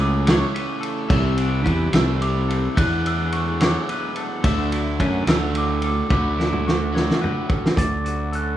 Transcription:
Already playing: fingered electric bass C#2, overdriven electric guitar C#3 E3 A3 E4 A4, clean electric guitar E4
0.00 clean electric guitar E3 B3 G#4, glockenspiel D6
0.26 overdriven electric guitar C#3 E3 A3 E4 A4, clean electric guitar C#5, glockenspiel C#6, snare, ride
0.54 clean electric guitar C#3 B4, ride
0.81 clean electric guitar A3 A4, ride
0.98 clean electric guitar B3
1.09 fingered electric bass C2, overdriven electric guitar C3 G3, clean electric guitar C3 E5, kick, crash
1.13 overdriven electric guitar C4 E4 G4
1.38 clean electric guitar D4, ride
1.64 fingered electric bass E2, clean electric guitar B4, kick, ride
1.69 clean electric guitar E3 C4
1.92 fingered electric bass C2, overdriven electric guitar G3 C4 E4 G4, clean electric guitar C5, glockenspiel E6, snare, ride
1.97 overdriven electric guitar C3, clean electric guitar A3
2.19 clean electric guitar C3 B4, glockenspiel D6, ride
2.49 clean electric guitar C4 A4, ride
2.75 fingered electric bass E2, clean electric guitar E2 B4, overdriven electric guitar E3 B3 D4 G#4, glockenspiel F#6, kick, ride
3.06 clean electric guitar D4, glockenspiel E6, ride
3.32 clean electric guitar E3 A3 F#4, ride
3.60 overdriven electric guitar E3 B3 D4 G#4, clean electric guitar F#3 C#5, snare, ride
3.64 glockenspiel D6
3.89 clean electric guitar B2 B4, ride
4.16 clean electric guitar A3 A4, ride
4.43 fingered electric bass D2, clean electric guitar D2 E5, overdriven electric guitar D3 A3 D4 F#4, kick, ride
4.72 clean electric guitar E4, ride
5.00 fingered electric bass F#2, clean electric guitar D3 B4, kick, ride
5.26 fingered electric bass D2, overdriven electric guitar D3 A3 D4 F#4, clean electric guitar F#3 C#5, glockenspiel E6, snare, ride
5.55 clean electric guitar A2 B4, glockenspiel D6, ride
5.82 clean electric guitar C#4 A4, glockenspiel D6, ride
6.10 fingered electric bass D2, clean electric guitar D2 B4, overdriven electric guitar D3 A3 D4 F#4, glockenspiel D6, kick, high tom
6.38 clean electric guitar E4, snare
6.53 mid tom
6.66 clean electric guitar D3 F#4, snare
6.92 overdriven electric guitar D3 A3 D4 F#4, clean electric guitar F#3 C#5, snare
7.11 snare
7.22 clean electric guitar A2 B4, mid tom
7.49 clean electric guitar C#4 A4, kick
7.66 snare
7.77 fingered electric bass D2, clean electric guitar D2 D5, glockenspiel A6, kick, closed hi-hat
8.05 clean electric guitar F#4, closed hi-hat
8.32 clean electric guitar D3 C#4 A4, glockenspiel F#6, closed hi-hat

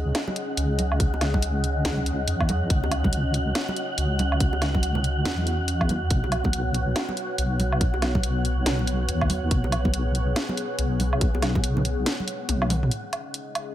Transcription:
Already playing: wobble bass C#2, analog synth pad C#4 G#4 D#5, synth texture F#5
0.15 snare, closed hi-hat, low woodblock
0.27 high bongo, high conga
0.36 closed hi-hat
0.57 wobble bass C#2, closed hi-hat
0.79 closed hi-hat, high conga
0.92 low woodblock
1.00 kick, closed hi-hat
1.14 high bongo
1.21 snare, closed hi-hat, low woodblock
1.34 kick, high bongo, high conga
1.42 closed hi-hat
1.64 closed hi-hat
1.85 wobble bass C#2, snare, closed hi-hat
1.98 high conga
2.06 closed hi-hat
2.28 wobble bass E2, closed hi-hat
2.40 kick, low woodblock
2.49 closed hi-hat, high conga
2.70 wobble bass C#2, analog synth pad F#4, kick, closed hi-hat
2.84 high bongo
2.92 closed hi-hat, low woodblock
3.04 kick, high bongo, high conga
3.13 closed hi-hat
3.34 closed hi-hat
3.55 snare, closed hi-hat, low woodblock
3.68 high bongo, high conga
3.76 closed hi-hat
3.98 wobble bass C#2, closed hi-hat
4.19 closed hi-hat, high conga
4.32 low woodblock
4.40 kick, closed hi-hat
4.53 high bongo
4.62 snare, closed hi-hat, low woodblock
4.74 kick, high bongo, high conga
4.83 closed hi-hat
4.95 low conga
5.04 closed hi-hat
5.25 wobble bass E2, snare, closed hi-hat
5.38 high conga
5.47 closed hi-hat
5.68 closed hi-hat
5.81 kick, low woodblock
5.89 closed hi-hat, high conga
6.11 wobble bass B1, analog synth pad B3 C#5, kick, closed hi-hat
6.24 high bongo
6.32 closed hi-hat, low woodblock
6.44 kick, high bongo, high conga
6.53 closed hi-hat
6.74 closed hi-hat
6.96 snare, closed hi-hat, low woodblock
7.09 high bongo, high conga
7.17 closed hi-hat
7.38 wobble bass B1, closed hi-hat
7.60 open hi-hat, high conga
7.72 low woodblock
7.81 kick, closed hi-hat
7.94 high bongo
8.02 snare, closed hi-hat, low woodblock
8.15 kick, high bongo, high conga
8.23 closed hi-hat
8.45 closed hi-hat
8.66 wobble bass B1, snare, closed hi-hat
8.79 high conga
8.87 closed hi-hat
9.09 wobble bass D#2, closed hi-hat
9.21 kick, low woodblock
9.29 open hi-hat, high conga
9.51 wobble bass B1, analog synth pad G#4, kick, closed hi-hat
9.64 high bongo
9.72 closed hi-hat, low woodblock
9.85 kick, high bongo, high conga
9.94 closed hi-hat
10.15 closed hi-hat
10.36 snare, closed hi-hat, low woodblock
10.49 high bongo, high conga
10.57 closed hi-hat
10.79 wobble bass B1, closed hi-hat
11.00 open hi-hat, high conga
11.13 low woodblock
11.21 kick, closed hi-hat
11.35 high bongo
11.42 snare, closed hi-hat, low woodblock
11.55 kick, high bongo, high conga
11.64 closed hi-hat
11.77 low conga
11.85 closed hi-hat
12.06 snare, closed hi-hat
12.20 high conga
12.28 closed hi-hat
12.49 wobble bass B1, closed hi-hat, high tom
12.62 high tom, low woodblock
12.70 open hi-hat, mid tom, high conga
12.83 mid tom
12.91 analog synth pad C#4 G#4 D#5, closed hi-hat
13.13 closed hi-hat, low woodblock
13.34 closed hi-hat
13.55 closed hi-hat, low woodblock

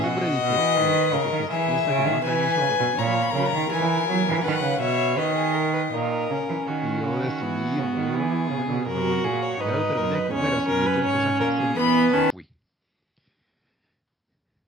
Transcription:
0.03 cello B2, violin F#4 D#5
0.40 cello B2
0.59 cello E3
0.76 cello D#3, violin B4
1.13 cello C#3, violin A#4
1.32 cello D#3
1.50 cello E3, violin G#4 E5
1.88 cello C#3
2.06 cello D#3
2.24 cello E3, violin B4 G#5
2.61 cello C#3
2.80 cello B2
2.97 cello A#2, violin C#5 A#5
3.07 violin B5
3.14 violin A#5
3.22 violin B5
3.30 violin A#4 A#5
3.34 cello C#3
3.39 violin B5
3.46 violin A#5
3.53 cello D#3
3.72 cello E3, violin G#5
4.08 cello F#3
4.26 cello E3
4.44 cello D#3, violin B4 F#5
4.63 cello C#3
4.80 cello B2, violin C#5 E5
5.17 cello D#3, violin B4 D#5
5.36 violin G#4
5.54 violin A#4
5.73 violin B4
5.91 cello A#2, viola D#4, violin A#4
6.30 cello C#3, viola C#4
6.49 cello E3
6.67 cello D#3, violin F#4
7.05 cello C#3
7.23 cello D#3
7.41 cello E3, viola B3
7.78 cello C#3
7.96 cello D#3
8.15 cello E3, violin G#4
8.51 cello C#3
8.69 cello B2
8.87 cello F#2, viola F#4, violin A#4
9.24 cello A#2, violin G#4
9.42 violin C#5
9.60 cello G#2, viola D#4, violin B4
9.96 cello F#2, violin A#4
10.15 violin B4
10.32 cello E2, viola C#4, violin C#5
10.68 cello F#2, violin A#4
10.86 violin B4
11.04 cello G#2, violin C#5
11.40 cello A#2, violin A#4
11.59 violin G#4
11.76 cello E3, viola B3, violin B4 B5
12.13 cello D#3, viola C#4, violin A5

